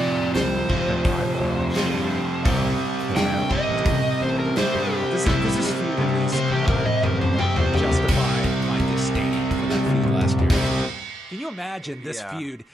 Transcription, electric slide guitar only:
0.00 0.31 F4 medium
0.00 0.33 D5 medium
0.34 2.42 C5 loud
3.16 3.50 G5 medium
3.52 4.20 D#5 loud
4.22 4.39 C5 medium
4.40 4.56 A#4 medium
4.57 4.93 C5 loud
4.93 5.27 G4 loud
5.27 5.61 E4 loud
6.34 6.50 C5 loud
6.52 6.68 G4 loud
6.69 6.86 A#4 medium
6.86 7.03 D#5 medium
7.03 7.20 A#4 medium
7.21 7.38 C5 loud
7.39 7.56 G5 medium
7.57 7.74 C5 medium
7.75 8.09 G4 loud

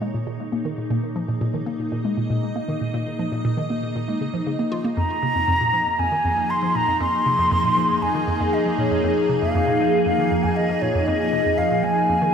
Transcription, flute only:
4.97 6.01 A#5 loud
5.99 6.52 G#5 loud
6.50 6.77 C6 loud
6.76 7.00 A#5 loud
7.01 8.04 C6 loud
8.02 8.55 G#5 medium
8.53 8.78 D#5 medium
8.79 9.13 C#5 medium
9.42 10.02 F5 loud
10.05 10.45 F5 loud
10.44 10.58 G#5 loud
10.56 10.83 D#5 loud
10.82 11.08 C#5 medium
11.07 11.59 D#5 loud
11.58 11.85 F5 loud
11.83 12.33 G#5 loud

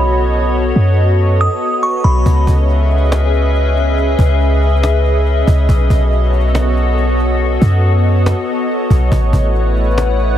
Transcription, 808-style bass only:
0.00 0.72 B1 loud
0.76 1.48 F#2 loud
2.04 2.25 B1 loud
2.26 2.47 C#2 loud
2.47 4.15 C#2 loud
4.19 5.43 C#2 loud
5.47 5.68 C#2 loud
5.69 5.89 B1 loud
5.90 7.58 B1 loud
7.62 8.34 F#2 loud
8.90 9.11 B1 loud
9.12 9.32 A1 loud
9.33 10.37 A1 loud

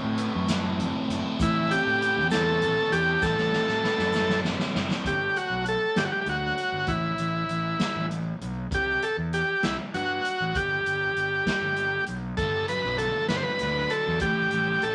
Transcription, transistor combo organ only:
1.42 1.72 E4 medium
1.71 2.28 G4 medium
2.31 2.94 A4 loud
2.92 3.23 G4 loud
3.22 4.40 A4 medium
5.07 5.37 G4 medium
5.37 5.65 F#4 medium
5.68 5.99 A4 loud
5.97 6.04 G4 medium
6.05 6.11 F#4 medium
6.12 6.20 G4 medium
6.21 6.28 G4 medium
6.29 6.91 F#4 medium
6.88 8.06 E4 medium
8.74 9.04 G4 medium
9.03 9.17 A4 medium
9.34 9.65 G4 medium
9.64 9.77 E4 medium
9.94 10.57 F#4 medium
10.56 12.04 G4 medium
12.37 12.66 A4 medium
12.69 12.97 B4 medium
12.98 13.27 A4 medium
13.29 13.37 B4 medium
13.36 13.44 C5 medium
13.43 13.92 B4 medium
13.91 14.19 A4 medium
14.22 14.85 G4 medium
14.83 14.95 A4 loud

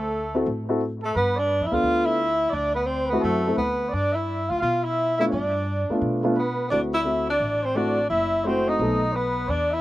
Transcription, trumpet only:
0.00 0.48 A4 medium
1.02 1.14 A4 medium
1.15 1.38 B4 medium
1.36 1.65 D5 medium
1.63 1.73 E5 medium
1.72 2.07 F5 medium
2.06 2.52 E5 medium
2.50 2.74 D5 medium
2.74 2.87 B4 medium
2.86 3.09 C5 medium
3.07 3.20 B4 medium
3.20 3.54 A4 medium
3.55 3.91 B4 medium
3.89 4.14 D5 medium
4.13 4.50 E5 medium
4.49 4.58 F5 medium
4.59 4.84 F5 medium
4.83 5.17 E5 medium
5.18 5.24 E5 medium
5.30 5.96 D5 medium
6.35 6.68 B4 medium
6.70 6.81 D5 medium
6.94 7.26 E5 medium
7.29 7.64 D5 medium
7.63 7.77 C5 medium
7.75 8.10 D5 medium
8.11 8.46 E5 medium
8.45 8.69 C5 medium
8.68 9.15 D#5 medium
9.13 9.50 B4 medium
9.48 9.72 D5 medium
9.71 9.80 E5 medium

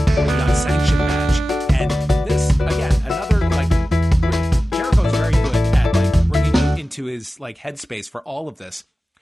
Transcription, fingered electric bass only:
0.07 0.16 D2 medium
0.17 0.59 D2 medium
0.68 1.34 D2 medium
1.69 1.78 D2 loud
1.80 2.21 D2 medium
2.29 2.96 D2 medium
3.31 3.40 E2 loud
3.41 3.82 E2 medium
3.91 4.58 E2 medium
4.92 5.01 A1 loud
5.02 5.43 A1 medium
5.53 5.86 A1 medium
5.93 6.11 F#2 medium
6.13 6.31 E2 loud
6.34 6.52 D2 medium
6.54 6.73 D2 loud

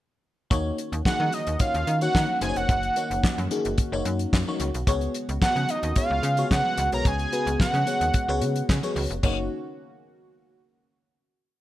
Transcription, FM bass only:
0.51 0.72 D#2 loud
0.92 1.02 D#2 loud
1.05 1.11 D#3 soft
1.20 1.30 D#3 loud
1.47 1.57 D#2 medium
1.74 1.84 D#2 medium
1.87 2.08 D#3 medium
2.15 2.26 D#3 medium
2.41 2.53 F#1 loud
2.56 2.66 F1 medium
2.69 2.90 F#1 loud
3.11 3.20 F#1 medium
3.38 3.48 F#2 loud
3.65 3.75 F#1 medium
3.92 4.02 F#1 medium
4.05 4.26 F#2 loud
4.33 4.44 F#2 loud
4.60 4.71 C#2 medium
4.74 4.84 B1 medium
4.87 5.08 C#2 loud
5.29 5.39 C#2 medium
5.42 5.47 C#3 soft
5.56 5.66 C#3 medium
5.83 5.93 D#2 medium
6.10 6.20 C#2 medium
6.23 6.44 C#3 loud
6.51 6.62 C#3 loud
6.78 6.89 C#2 loud
6.92 7.02 B1 medium
7.05 7.26 C#2 medium
7.47 7.57 C#2 loud
7.60 7.66 C#3 soft
7.74 7.84 C#3 loud
8.01 8.11 D#2 medium
8.28 8.43 C#2 loud
8.41 8.62 C#3 loud
8.69 8.80 C#3 loud
8.96 9.07 C#2 loud
9.10 9.20 F1 medium
9.23 9.49 F#1 medium

